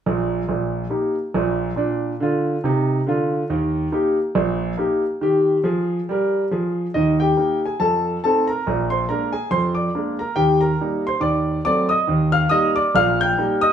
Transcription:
0.06 0.40 A#1 medium
0.06 0.40 A#2 medium
0.48 0.83 A#1 soft
0.48 0.83 A#2 soft
0.90 1.14 A#3 soft
0.90 1.14 D#4 soft
0.90 1.14 G4 soft
1.34 1.69 A#1 medium
1.34 1.69 A#2 medium
1.76 2.11 A#2 medium
1.76 2.12 D4 medium
2.20 2.55 D3 medium
2.20 2.56 F4 medium
2.64 2.98 C3 medium
2.64 2.99 D#4 medium
3.06 3.41 D3 medium
3.06 3.42 F4 medium
3.50 3.86 D#2 medium
3.50 3.86 D#3 medium
3.92 4.16 A#3 soft
3.92 4.16 D#4 soft
3.92 4.17 G4 medium
4.35 4.72 A#1 medium
4.35 4.72 A#2 medium
4.78 5.02 A#3 soft
4.78 5.03 D#4 soft
4.78 5.02 G4 soft
5.21 5.56 D#3 medium
5.21 5.57 G4 medium
5.64 5.98 F3 medium
5.64 5.99 G#4 medium
6.09 6.43 G3 medium
6.09 6.44 A#4 medium
6.51 6.85 F3 medium
6.51 6.86 G#4 medium
6.94 7.31 D#2 medium
6.94 7.31 D#3 medium
6.94 7.18 D#4 soft
6.94 7.15 D#5 medium
7.20 7.63 G4 soft
7.20 7.59 G5 medium
7.37 7.60 A#3 soft
7.37 7.62 D#4 soft
7.66 7.79 G#4 soft
7.66 7.77 G#5 medium
7.80 8.16 F2 soft
7.80 8.16 F3 soft
7.80 8.20 A4 soft
7.80 8.16 A5 medium
8.24 8.47 A3 soft
8.24 8.48 C4 soft
8.24 8.48 D#4 soft
8.24 8.47 A4 medium
8.24 8.44 A5 medium
8.48 8.88 A#4 medium
8.48 8.84 A#5 medium
8.67 9.03 A#1 medium
8.67 9.02 A#2 medium
8.90 9.08 C5 medium
8.90 9.05 C6 medium
9.09 9.32 G#3 soft
9.09 9.32 A#3 soft
9.09 9.33 D4 soft
9.09 9.32 A#4 medium
9.09 9.30 A#5 medium
9.33 9.50 G#4 medium
9.33 9.48 G#5 medium
9.51 9.87 F2 soft
9.51 9.88 F3 soft
9.51 9.75 C5 medium
9.51 9.72 C6 medium
9.75 10.16 D5 soft
9.75 10.12 D6 medium
9.95 10.18 G#3 soft
9.95 10.18 A#3 soft
9.95 10.18 D4 soft
10.19 10.36 A#4 medium
10.19 10.34 A#5 medium
10.36 10.73 D#2 medium
10.36 10.73 D#3 medium
10.36 10.60 G4 medium
10.36 10.57 G5 medium
10.61 11.05 A#4 medium
10.61 11.01 A#5 medium
10.80 11.04 G3 soft
10.80 11.04 A#3 soft
10.80 11.04 D#4 soft
11.07 11.22 C5 medium
11.07 11.19 C6 medium
11.20 11.58 D#2 soft
11.20 11.58 D#3 medium
11.20 11.62 D5 medium
11.20 11.58 D6 medium
11.65 11.89 F#3 soft
11.65 11.89 A3 soft
11.65 11.89 C4 soft
11.65 11.89 D5 medium
11.65 11.86 D6 medium
11.89 12.30 D#5 soft
11.89 12.26 D#6 medium
12.07 12.45 D#2 medium
12.07 12.44 D#3 medium
12.32 12.50 F5 medium
12.32 12.48 F6 medium
12.49 12.74 G3 soft
12.49 12.74 A#3 soft
12.49 12.74 D#4 soft
12.49 12.74 D#5 medium
12.49 12.71 D#6 medium
12.76 12.93 D5 medium
12.76 12.91 D6 medium
12.95 13.31 A#1 medium
12.95 13.31 A#2 medium
12.95 13.18 F5 medium
12.95 13.16 F6 loud
13.21 13.60 G5 medium
13.21 13.56 G6 medium
13.37 13.61 G3 soft
13.37 13.62 A#3 soft
13.37 13.61 D#4 soft
13.61 13.72 D#5 medium
13.61 13.72 D#6 medium

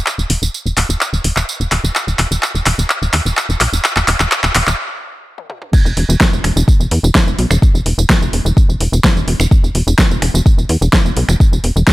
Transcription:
0.06 clap medium
0.06 tambourine medium
0.18 0.26 E1 medium
0.18 tambourine soft
0.30 0.38 E1 medium
0.30 open hi-hat loud
0.42 0.49 E1 medium
0.42 tambourine medium
0.54 tambourine medium
0.66 0.73 E1 medium
0.66 tambourine soft
0.77 0.85 E1 loud
0.77 clap medium
0.77 open hi-hat loud
0.89 0.97 E1 medium
0.89 tambourine medium
1.01 clap medium
1.01 tambourine medium
1.13 1.20 E1 medium
1.13 tambourine soft
1.24 1.32 E1 loud
1.24 open hi-hat loud
1.36 1.44 E1 medium
1.36 clap medium
1.36 tambourine medium
1.49 tambourine medium
1.60 1.68 E1 medium
1.60 tambourine soft
1.72 1.79 E1 loud
1.72 clap medium
1.72 open hi-hat loud
1.84 1.91 E1 medium
1.84 tambourine medium
1.95 clap medium
1.95 tambourine medium
2.07 2.15 E1 medium
2.07 tambourine soft
2.19 2.27 E1 loud
2.19 clap medium
2.19 open hi-hat loud
2.31 2.38 E1 medium
2.31 tambourine medium
2.43 clap medium
2.43 tambourine medium
2.55 2.62 E1 medium
2.55 tambourine soft
2.66 2.74 E1 loud
2.66 clap medium
2.66 open hi-hat loud
2.78 2.86 E1 medium
2.78 tambourine medium
2.90 clap medium
2.90 tambourine medium
3.02 3.09 E1 medium
3.02 tambourine soft
3.13 3.21 E2 loud
3.13 clap medium
3.13 open hi-hat loud
3.25 3.33 E1 medium
3.25 tambourine medium
3.37 clap medium
3.37 tambourine medium
3.49 3.56 E1 medium
3.49 tambourine soft
3.61 3.68 B1 loud
3.61 clap medium
3.61 open hi-hat loud
3.73 3.80 E1 medium
3.73 tambourine medium
3.84 clap medium
3.84 tambourine medium
3.96 4.04 E1 medium
3.96 clap medium
3.96 tambourine soft
4.08 4.16 E1 loud
4.08 clap medium
4.08 open hi-hat loud
4.20 4.27 E1 medium
4.20 clap medium
4.20 tambourine medium
4.32 clap loud
4.32 tambourine medium
4.44 4.51 E1 medium
4.44 clap medium
4.44 tambourine soft
4.55 4.63 E1 loud
4.55 clap loud
4.55 open hi-hat loud
4.67 4.75 E1 medium
4.67 clap medium
4.67 tambourine medium
5.38 high tom medium
5.50 mid tom medium
5.62 mid tom medium
5.73 kick loud
5.73 tambourine medium
5.73 crash loud
5.85 5.93 E1 medium
5.85 tambourine soft
5.97 6.05 E1 loud
5.97 open hi-hat loud
6.09 6.16 E1 loud
6.09 tambourine medium
6.21 kick loud
6.21 snare loud
6.21 tambourine medium
6.33 6.40 E1 medium
6.33 tambourine soft
6.44 6.52 E1 loud
6.44 finger snap medium
6.44 open hi-hat loud
6.56 6.64 E1 medium
6.56 tambourine medium
6.68 kick loud
6.68 tambourine medium
6.80 6.87 E1 medium
6.80 tambourine soft
6.91 6.99 E2 loud
6.91 open hi-hat loud
7.03 7.11 E1 medium
7.03 tambourine medium
7.15 kick loud
7.15 snare loud
7.15 tambourine medium
7.27 7.34 E1 medium
7.27 tambourine soft
7.39 7.46 B1 loud
7.39 open hi-hat loud
7.51 7.58 E1 medium
7.51 finger snap medium
7.51 tambourine medium
7.62 kick loud
7.62 tambourine medium
7.74 7.82 E1 medium
7.74 tambourine soft
7.86 7.94 E1 loud
7.86 open hi-hat loud
7.98 8.05 E1 medium
7.98 tambourine medium
8.10 kick loud
8.10 snare loud
8.10 tambourine medium
8.22 8.29 E1 medium
8.22 tambourine soft
8.33 8.41 E1 loud
8.33 open hi-hat loud
8.45 8.53 E1 loud
8.45 tambourine medium
8.57 kick loud
8.57 tambourine medium
8.69 8.76 E1 medium
8.69 tambourine soft
8.80 8.88 E1 loud
8.80 open hi-hat loud
8.92 9.00 E1 medium
8.92 tambourine medium
9.04 kick loud
9.04 snare loud
9.04 tambourine medium
9.16 9.23 E1 medium
9.16 tambourine soft
9.28 9.35 E1 loud
9.28 open hi-hat loud
9.40 9.47 E1 medium
9.40 finger snap medium
9.40 tambourine medium
9.51 kick loud
9.51 tambourine medium
9.63 9.71 E1 medium
9.63 tambourine soft
9.75 9.83 E1 loud
9.75 open hi-hat loud
9.87 9.94 E1 medium
9.87 tambourine medium
9.99 kick loud
9.99 snare loud
9.99 tambourine medium
10.11 10.18 E1 medium
10.11 tambourine soft
10.22 10.30 E1 loud
10.22 finger snap medium
10.22 open hi-hat loud
10.34 10.42 E1 medium
10.34 tambourine medium
10.46 kick loud
10.46 tambourine medium
10.58 10.65 E1 medium
10.58 tambourine soft
10.69 10.77 E2 loud
10.69 open hi-hat loud
10.81 10.89 E1 medium
10.81 tambourine medium
10.93 kick loud
10.93 snare loud
10.93 tambourine medium
11.05 11.12 E1 medium
11.05 tambourine soft
11.17 11.24 B1 loud
11.17 open hi-hat loud
11.29 11.36 E1 medium
11.29 finger snap medium
11.29 tambourine medium
11.40 kick loud
11.40 tambourine medium
11.52 11.60 E1 medium
11.52 tambourine soft
11.64 11.72 E1 loud
11.64 open hi-hat loud
11.76 11.83 E1 medium
11.76 tambourine medium
11.87 kick loud
11.87 snare loud
11.87 tambourine medium

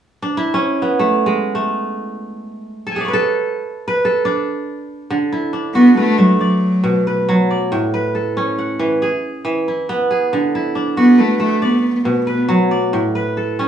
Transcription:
0.22 0.60 D4 medium
0.37 1.94 E4 medium
0.54 2.28 C#4 medium
0.82 2.68 B3 medium
0.99 1.32 A3 medium
1.26 3.60 G#3 medium
1.55 2.97 A3 medium
2.87 2.97 A4 medium
2.87 3.02 A5 soft
2.91 3.91 F#5 soft
2.91 3.19 G#5 soft
2.96 3.19 G#4 medium
2.96 4.01 E5 soft
3.01 4.11 D5 soft
3.05 3.87 B4 medium
3.05 4.20 C#5 soft
3.13 4.04 A4 medium
3.88 5.11 B4 medium
4.05 5.37 A4 medium
4.25 5.53 D4 medium
5.10 6.46 D3 medium
5.32 6.89 E4 medium
5.53 7.21 D4 medium
5.74 5.95 B3 medium
5.74 7.21 F#4 medium
5.97 6.22 A3 medium
5.97 7.07 B4 medium
6.18 6.41 F#3 medium
6.18 8.18 A3 medium
6.41 7.24 F#3 medium
6.41 7.50 D5 medium
6.84 7.76 B2 medium
7.07 7.93 B4 medium
7.29 7.76 F#3 medium
7.51 8.43 D5 medium
7.72 9.07 A2 medium
7.94 9.17 B4 medium
8.15 9.08 A4 medium
8.37 10.11 C#4 medium
8.58 9.55 F#5 medium
8.79 9.07 E3 medium
9.02 10.10 G#4 medium
9.45 10.37 E3 medium
9.68 10.55 E4 medium
9.89 11.76 B3 medium
10.11 11.46 G#4 medium
10.33 11.68 D3 medium
10.55 12.12 E4 medium
10.75 12.43 D4 medium
10.97 11.21 B3 medium
10.97 12.43 F#4 medium
11.18 11.41 A3 medium
11.18 12.27 B4 medium
11.40 13.39 A3 medium
11.40 11.62 A3 medium
11.62 11.70 B3 medium
11.62 12.71 D5 medium
11.71 11.78 B3 medium
11.80 11.86 B3 medium
11.88 11.93 B3 medium
11.93 12.00 B3 medium
12.02 12.98 B2 medium
12.02 12.08 B3 soft
12.11 12.16 B3 medium
12.16 12.23 B3 soft
12.23 12.30 B3 medium
12.23 13.15 B4 medium
12.32 12.38 B3 medium
12.49 12.98 F#3 medium
12.71 13.65 D5 medium
12.93 13.68 A2 medium
13.15 13.68 B4 medium
13.37 13.68 A4 medium
13.59 13.68 C#4 medium

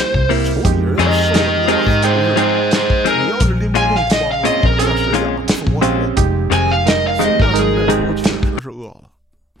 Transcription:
0.00 0.23 A#3 medium
0.00 0.24 E4 medium
0.00 0.23 G4 medium
0.00 0.30 C5 medium
0.14 0.58 C2 medium
0.14 kick medium
0.29 0.51 C3 medium
0.29 0.51 G3 medium
0.29 0.62 A#3 medium
0.29 0.51 A#3 medium
0.29 0.62 E4 medium
0.29 0.52 E4 medium
0.29 0.63 A#4 medium
0.29 open hi-hat medium
0.65 0.95 F2 loud
0.65 1.29 G#3 medium
0.65 1.30 D#4 medium
0.65 1.30 G4 medium
0.65 kick loud
0.65 closed hi-hat medium
0.98 1.76 F2 medium
0.98 1.20 F3 medium
0.98 1.21 C4 medium
0.98 1.21 D#4 medium
0.98 1.21 G#4 medium
0.98 1.34 A#4 medium
0.98 1.33 D#5 medium
0.98 closed hi-hat medium
1.33 1.66 G#3 medium
1.33 1.66 D#4 medium
1.33 1.66 G4 medium
1.33 1.66 A#4 medium
1.33 1.68 D#5 medium
1.33 snare loud
1.33 closed hi-hat medium
1.68 1.89 F3 medium
1.68 2.01 G#3 medium
1.68 1.90 C4 medium
1.68 1.90 D#4 medium
1.68 2.01 D#4 medium
1.68 2.01 G4 medium
1.68 1.90 G#4 medium
1.68 2.01 A#4 medium
1.68 2.03 D#5 medium
1.68 closed hi-hat medium
1.87 2.90 G#2 medium
1.87 kick medium
2.02 2.35 G#3 medium
2.02 2.36 D#4 medium
2.02 2.36 G#4 medium
2.02 2.37 C5 medium
2.02 2.36 G5 medium
2.02 closed hi-hat medium
2.36 2.58 F3 medium
2.36 3.40 G#3 medium
2.36 2.59 C4 medium
2.36 3.41 D#4 medium
2.36 2.59 D#4 medium
2.36 2.59 G#4 medium
2.36 2.70 G#4 medium
2.36 2.71 C5 medium
2.36 3.41 G5 medium
2.36 closed hi-hat medium
2.71 3.04 G#4 medium
2.71 3.06 C5 medium
2.71 snare loud
2.71 closed hi-hat medium
2.90 3.34 F2 medium
2.90 kick medium
3.05 3.27 F3 medium
3.05 3.27 C4 medium
3.05 3.28 D#4 medium
3.05 3.28 G#4 medium
3.05 3.41 A#4 medium
3.05 closed hi-hat medium
3.40 4.48 A#1 loud
3.40 kick medium
3.40 closed hi-hat medium
3.74 3.96 A#2 medium
3.74 3.97 G#3 medium
3.74 3.97 C#4 medium
3.74 3.97 F4 medium
3.74 3.96 G#5 medium
3.74 closed hi-hat medium
3.95 4.13 F5 medium
3.95 snare soft
4.10 4.29 D#5 medium
4.10 snare loud
4.10 closed hi-hat medium
4.32 4.46 F5 medium
4.43 4.66 A#2 medium
4.43 4.66 G#3 medium
4.43 4.76 C4 medium
4.43 4.76 C#4 medium
4.43 4.66 C#4 medium
4.43 4.67 F4 medium
4.43 4.77 G#4 medium
4.43 4.63 D#5 medium
4.43 closed hi-hat medium
4.63 5.54 A#1 medium
4.63 4.79 A#4 medium
4.63 kick medium
4.79 5.76 C4 medium
4.79 5.76 C#4 medium
4.79 5.76 G#4 medium
4.79 5.13 A#4 medium
4.79 closed hi-hat medium
5.13 5.35 A#2 medium
5.13 5.35 G#3 medium
5.13 5.36 C#4 medium
5.13 5.36 F4 medium
5.13 closed hi-hat medium
5.48 snare loud
5.48 closed hi-hat medium
5.66 6.11 A#1 medium
5.66 kick medium
5.81 6.04 A#2 medium
5.81 6.04 G#3 medium
5.81 6.14 C4 medium
5.81 6.14 C#4 medium
5.81 6.04 C#4 medium
5.81 6.05 F4 medium
5.81 6.14 G4 medium
5.81 closed hi-hat medium
6.16 6.47 F1 loud
6.16 6.82 G#3 medium
6.16 6.82 D#4 medium
6.16 6.82 G4 medium
6.16 kick loud
6.16 closed hi-hat medium
6.50 7.28 F1 medium
6.50 6.72 F2 medium
6.50 6.73 D#3 medium
6.50 6.73 G#3 medium
6.50 6.73 C4 medium
6.50 6.70 G#5 medium
6.50 closed hi-hat medium
6.71 6.88 F5 medium
6.86 7.17 G#3 medium
6.86 7.18 D#4 medium
6.86 7.19 A#4 medium
6.86 7.05 D#5 medium
6.86 snare loud
6.86 closed hi-hat medium
7.07 7.24 F5 medium
7.19 7.41 F2 medium
7.19 7.42 D#3 medium
7.19 7.52 G#3 medium
7.19 7.42 G#3 medium
7.19 7.42 C4 medium
7.19 7.52 D#4 medium
7.19 7.52 G4 medium
7.19 closed hi-hat medium
7.24 7.40 D#5 medium
7.40 8.43 G#1 medium
7.40 7.59 A#4 medium
7.40 kick medium
7.54 7.87 G#3 medium
7.54 7.87 D#4 medium
7.54 7.87 A#4 medium
7.54 closed hi-hat medium
7.59 7.90 G#4 medium
7.88 8.10 F2 medium
7.88 8.11 D#3 medium
7.88 8.59 G#3 medium
7.88 8.11 G#3 medium
7.88 8.11 C4 medium
7.88 8.59 D#4 medium
7.88 8.59 G4 medium
7.88 closed hi-hat medium
8.24 snare loud
8.24 closed hi-hat medium
8.43 8.59 F1 medium
8.43 kick medium

